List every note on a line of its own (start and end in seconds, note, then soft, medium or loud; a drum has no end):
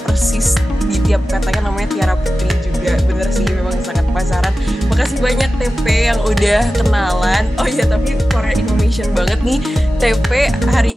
0.00 10.90 D#3 medium
0.00 5.85 A#3 medium
0.00 2.00 D#4 loud
0.08 0.47 D#1 loud
0.08 0.20 D#4 medium
0.08 0.53 C#5 medium
0.08 kick loud
0.08 closed hi-hat medium
0.08 shaker soft
0.21 0.31 A#3 medium
0.32 muted conga soft
0.32 shaker medium
0.45 0.71 A#1 medium
0.45 0.56 A#4 medium
0.45 kick medium
0.45 closed hi-hat soft
0.45 shaker soft
0.57 finger snap medium
0.57 kick loud
0.57 closed hi-hat medium
0.57 shaker soft
0.70 0.86 D#1 loud
0.70 0.80 C#4 medium
0.81 0.93 D#4 medium
0.81 muted conga soft
0.81 high conga medium
0.81 low conga medium
0.81 shaker medium
0.94 1.24 A#1 loud
0.94 closed hi-hat soft
0.94 high conga medium
0.94 low conga medium
0.94 shaker soft
1.05 1.18 D#4 medium
1.05 kick loud
1.05 closed hi-hat medium
1.05 shaker soft
1.19 muted conga soft
1.29 1.73 D#1 loud
1.29 1.41 C#5 medium
1.29 high conga medium
1.29 shaker medium
1.43 1.52 A#4 medium
1.43 closed hi-hat soft
1.43 shaker soft
1.53 finger snap loud
1.53 kick loud
1.53 closed hi-hat medium
1.53 muted conga soft
1.53 shaker soft
1.66 1.76 C#4 medium
1.77 1.87 D#1 medium
1.77 high conga medium
1.77 shaker medium
1.91 2.00 D#4 loud
1.91 closed hi-hat soft
1.91 muted conga medium
1.91 shaker medium
2.02 2.40 D#1 loud
2.02 2.14 D#4 medium
2.02 5.88 G#4 loud
2.02 2.27 D#5 loud
2.02 kick loud
2.02 closed hi-hat medium
2.02 shaker soft
2.25 2.38 A#4 loud
2.25 2.73 C#5 loud
2.25 muted conga medium
2.25 shaker medium
2.39 2.65 A#1 medium
2.39 closed hi-hat soft
2.39 shaker soft
2.50 2.63 G#4 loud
2.50 finger snap loud
2.50 kick loud
2.50 closed hi-hat medium
2.50 shaker soft
2.63 2.80 D#1 loud
2.74 2.86 A#3 medium
2.74 5.37 C#5 medium
2.74 muted conga soft
2.74 high conga medium
2.74 shaker medium
2.87 3.18 A#1 loud
2.87 2.93 A#4 loud
2.87 closed hi-hat soft
2.87 high conga medium
2.87 shaker soft
2.98 kick loud
2.98 closed hi-hat medium
2.98 high conga loud
2.98 shaker soft
3.12 3.22 D#4 medium
3.12 muted conga soft
3.23 3.66 D#1 loud
3.23 shaker medium
3.36 3.46 A#4 medium
3.36 closed hi-hat soft
3.36 low conga loud
3.36 shaker soft
3.47 3.59 G#4 loud
3.47 finger snap loud
3.47 kick loud
3.47 closed hi-hat medium
3.47 shaker soft
3.60 high conga medium
3.71 3.80 D#1 medium
3.71 3.83 A#3 medium
3.71 shaker medium
3.84 closed hi-hat soft
3.84 muted conga soft
3.84 shaker medium
3.95 4.34 D#1 loud
3.95 4.07 D#4 medium
3.95 kick loud
3.95 closed hi-hat medium
3.95 shaker soft
4.08 4.18 A#3 medium
4.19 muted conga medium
4.19 shaker medium
4.32 4.58 A#1 medium
4.32 4.42 A#4 medium
4.32 kick medium
4.32 closed hi-hat soft
4.32 shaker soft
4.44 finger snap loud
4.44 kick loud
4.44 closed hi-hat medium
4.44 shaker soft
4.57 4.73 D#1 loud
4.57 4.67 C#4 medium
4.57 closed hi-hat soft
4.67 4.80 D#4 medium
4.67 muted conga soft
4.67 high conga medium
4.67 low conga loud
4.67 shaker medium
4.81 5.11 A#1 medium
4.81 closed hi-hat soft
4.81 high conga medium
4.81 low conga medium
4.81 shaker soft
4.92 5.05 D#4 medium
4.92 kick loud
4.92 closed hi-hat medium
4.92 shaker soft
5.05 finger snap medium
5.05 closed hi-hat soft
5.05 muted conga medium
5.16 5.72 D#1 medium
5.16 5.28 C#5 medium
5.16 high conga medium
5.16 shaker medium
5.29 5.39 A#4 medium
5.29 closed hi-hat soft
5.29 shaker soft
5.40 finger snap loud
5.40 kick loud
5.40 closed hi-hat medium
5.40 muted conga soft
5.40 shaker soft
5.54 5.64 C#4 medium
5.64 high conga medium
5.64 shaker medium
5.78 5.86 D#1 medium
5.78 5.88 D#4 medium
5.78 closed hi-hat soft
5.78 muted conga medium
5.78 shaker medium
5.89 6.28 D#1 loud
5.89 10.90 G#3 medium
5.89 6.01 D#4 medium
5.89 9.75 D#4 medium
5.89 6.11 D#5 loud
5.89 kick loud
5.89 closed hi-hat medium
5.89 shaker soft
6.13 6.84 C#5 loud
6.13 muted conga medium
6.13 shaker medium
6.26 6.52 A#1 medium
6.26 closed hi-hat soft
6.26 shaker medium
6.37 6.50 G#4 loud
6.37 finger snap loud
6.37 kick loud
6.37 closed hi-hat medium
6.37 shaker soft
6.50 6.67 D#1 loud
6.61 6.73 A#3 medium
6.61 mid tom medium
6.61 muted conga soft
6.61 high conga medium
6.61 shaker medium
6.74 7.05 A#1 medium
6.74 6.81 A#4 loud
6.74 closed hi-hat soft
6.74 high conga loud
6.74 shaker soft
6.86 6.98 A#4 medium
6.86 7.11 C#5 loud
6.86 kick loud
6.86 closed hi-hat medium
6.86 high conga loud
6.86 shaker soft
6.99 7.09 D#4 medium
6.99 muted conga medium
7.10 7.53 D#1 loud
7.10 7.85 D#5 loud
7.10 shaker medium
7.23 7.33 A#4 medium
7.23 closed hi-hat soft
7.23 low conga loud
7.23 shaker soft
7.34 7.47 G#4 loud
7.34 finger snap loud
7.34 kick loud
7.34 closed hi-hat medium
7.34 mid tom medium
7.34 shaker soft
7.47 high conga medium
7.58 7.68 D#1 medium
7.58 7.70 A#3 medium
7.58 shaker loud
7.71 closed hi-hat soft
7.71 muted conga medium
7.71 shaker medium
7.82 8.21 D#1 loud
7.82 7.94 D#4 medium
7.82 8.05 C#5 loud
7.82 kick loud
7.82 closed hi-hat medium
7.82 shaker soft
7.96 8.05 A#3 medium
8.06 8.99 C#5 medium
8.06 muted conga medium
8.06 shaker medium
8.20 8.45 A#1 medium
8.20 8.30 A#4 medium
8.20 kick medium
8.20 closed hi-hat soft
8.20 shaker soft
8.31 finger snap loud
8.31 kick loud
8.31 closed hi-hat medium
8.31 shaker soft
8.44 8.61 D#1 loud
8.44 8.54 C#4 medium
8.55 8.67 D#4 medium
8.55 mid tom medium
8.55 muted conga soft
8.55 high conga medium
8.55 low conga loud
8.55 shaker medium
8.68 8.98 A#1 loud
8.68 closed hi-hat soft
8.68 high conga loud
8.68 low conga loud
8.68 shaker medium
8.79 8.92 D#4 medium
8.79 kick loud
8.79 closed hi-hat medium
8.79 shaker soft
8.93 muted conga medium
9.03 9.47 D#1 loud
9.03 9.15 C#5 medium
9.03 high conga medium
9.03 shaker loud
9.17 9.26 A#4 medium
9.17 closed hi-hat soft
9.17 shaker medium
9.28 finger snap loud
9.28 kick loud
9.28 closed hi-hat medium
9.28 shaker soft
9.41 9.51 C#4 medium
9.52 9.61 D#1 medium
9.52 high conga medium
9.52 shaker medium
9.65 9.75 D#4 loud
9.65 closed hi-hat soft
9.65 shaker medium
9.76 10.15 D#1 loud
9.76 10.90 C#4 medium
9.76 9.88 D#4 medium
9.76 10.01 D#5 loud
9.76 kick loud
9.76 closed hi-hat medium
9.76 shaker soft
10.00 10.72 C#5 medium
10.00 muted conga soft
10.00 shaker loud
10.13 10.39 A#1 medium
10.13 closed hi-hat soft
10.13 shaker medium
10.24 10.37 G#4 loud
10.24 finger snap loud
10.24 kick loud
10.24 closed hi-hat medium
10.24 shaker soft
10.37 10.54 D#1 loud
10.48 10.60 A#3 medium
10.48 mid tom medium
10.48 muted conga soft
10.48 high conga medium
10.48 shaker medium
10.61 10.90 A#1 medium
10.61 10.68 A#4 loud
10.61 closed hi-hat soft
10.61 high conga loud
10.61 shaker medium
10.73 10.85 A#4 medium
10.73 10.90 C#5 medium
10.73 kick loud
10.73 closed hi-hat medium
10.73 high conga loud
10.73 shaker soft
10.86 10.90 D#4 medium
10.86 muted conga medium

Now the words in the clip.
persis di tiap katanya namanya Tiara Putri juga. Bener sih memang sangat pasaran. Makasih banyak TP yang udah kenalan. Oh iya tapi for information banget nih TP hari